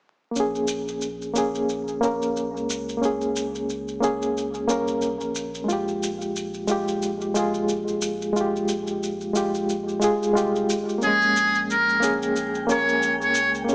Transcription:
0.31 A#3
0.36 A#1 C#4, maracas
0.40 G#4
0.55 maracas
0.68 maracas
0.88 maracas
1.01 maracas
1.22 maracas
1.34 A#3 C#4, maracas
1.38 G#4
1.55 maracas
1.69 maracas
1.88 maracas
2.01 A#3 C#4, maracas
2.05 A#4
2.22 maracas
2.36 maracas
2.55 C#2, maracas
2.70 maracas
2.89 maracas
2.97 A#3
3.02 C#4 G#4, maracas
3.21 maracas
3.36 maracas
3.55 maracas
3.70 maracas
3.88 maracas
4.00 A#3 C#4 G#4, maracas
4.22 maracas
4.38 maracas
4.54 maracas
4.67 C2 A#3 C#4, maracas
4.71 A#4
4.88 maracas
5.02 maracas
5.21 A#1, maracas
5.35 maracas
5.55 maracas
5.64 G#3
5.68 A#1 F4, maracas
5.73 G4
5.88 maracas
6.03 maracas
6.21 maracas
6.36 maracas
6.54 maracas
6.67 G#3 F4, maracas
6.71 G4
6.88 maracas
7.03 maracas
7.21 maracas
7.34 G#3 F4, maracas
7.39 G#4
7.54 maracas
7.69 maracas
7.87 A#1, maracas
8.02 maracas
8.22 maracas
8.33 G#3 F4, maracas
8.41 G4
8.56 maracas
8.69 maracas
8.87 maracas
9.03 maracas
9.21 maracas
9.33 G#3 F4 G4, maracas
9.55 maracas
9.70 maracas
9.89 maracas
10.00 G#3 F4, maracas
10.04 G#4
10.23 maracas
10.33 C2 G#3 F4, maracas
10.37 G4
10.56 maracas
10.69 G#1, maracas
10.89 maracas
10.98 A#1 G#3 A#3 C#4 G5, maracas
11.04 G#3 G#4
11.22 maracas
11.36 maracas
11.55 maracas
11.70 A#4, maracas
11.89 maracas
12.00 A#3 C#4 G#4, maracas
12.22 maracas
12.36 maracas
12.55 maracas
12.67 A#3 C#4 C#5, maracas
12.72 A#4
12.89 maracas
13.02 maracas
13.21 C#2 C#5, maracas
13.35 maracas
13.55 maracas
13.64 A#3
13.69 C#4, maracas

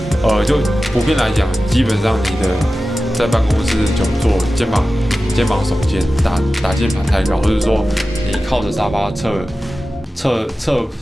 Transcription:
Already playing: D#3 F#3 A#3 F4 F#4 C#5
0.10 G#1 G#2 G#3 F#4 A#4 C5, kick, closed hi-hat
0.14 C5
0.29 closed hi-hat
0.47 closed hi-hat
0.63 G#2 G#3 F#4 A#4, closed hi-hat
0.67 C5
0.83 clap, closed hi-hat
1.01 closed hi-hat
1.18 closed hi-hat
1.36 G#1, kick, closed hi-hat
1.54 closed hi-hat
1.72 G#2, kick, closed hi-hat
1.90 closed hi-hat
2.08 C2 G#4 F5
2.25 A#4 F#5, clap, closed hi-hat
2.44 F#4 D#5, closed hi-hat
2.59 A#2 A#3 C#4 G#4, kick, closed hi-hat
2.64 C5
2.97 closed hi-hat
3.15 closed hi-hat
3.32 A#1, kick, closed hi-hat
3.49 C#2 A#2 A#3 C#4 G#4, kick, closed hi-hat
3.53 A#4
3.68 clap, closed hi-hat
3.86 closed hi-hat
4.04 closed hi-hat
4.22 A#1, kick, closed hi-hat
4.40 closed hi-hat
4.58 A#2, closed hi-hat
4.74 G#1 A#2 A#3 C#4 G#4, kick, closed hi-hat
4.78 A#4
5.09 G#2 G#3 C4 F#4 A4 C5, clap, closed hi-hat
5.13 A4
5.30 closed hi-hat
5.47 closed hi-hat
5.80 C#2 C#3 G#3 A#3 D#4 F4, kick, closed hi-hat
5.85 A#4
6.01 closed hi-hat
6.19 C#2, kick, closed hi-hat
6.34 C#3 G#3 D#4 F4, closed hi-hat
6.38 A#4
6.54 clap, closed hi-hat
6.72 closed hi-hat
6.90 closed hi-hat
7.07 G#1, kick, cross-stick, closed hi-hat
7.23 F#3 G#3 C4 D#4 F4 F#4 A#4, closed hi-hat
7.28 C5
7.43 G#1, kick, closed hi-hat
7.59 G#3 D#4 F4 F#4 A#4, closed hi-hat
7.63 D#5
7.97 clap, closed hi-hat
8.15 closed hi-hat
8.33 cross-stick, closed hi-hat
8.64 D#3 A#3
8.68 D#2 C#3 F#3 F4 F#4 F5
8.73 C#5
9.41 finger snap

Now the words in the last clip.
呃，就普遍来讲，基本上你的。在办公室久坐，肩膀肩膀耸肩，打打键盘太高，或者说你靠着沙发侧侧侧